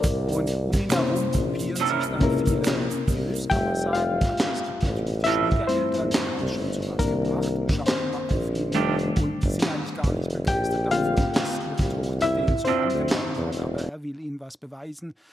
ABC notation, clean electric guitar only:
X:1
M:4/4
L:1/16
Q:"Swing 16ths" 1/4=69
K:F
V:1 name="Clean electric guitar"
z8 [G,_DEB] z6 z | z8 [F,CEA]2 z6 | z8 [_E,A,DG]2 z6 | z8 z2 [F,CDA]2 z4 |]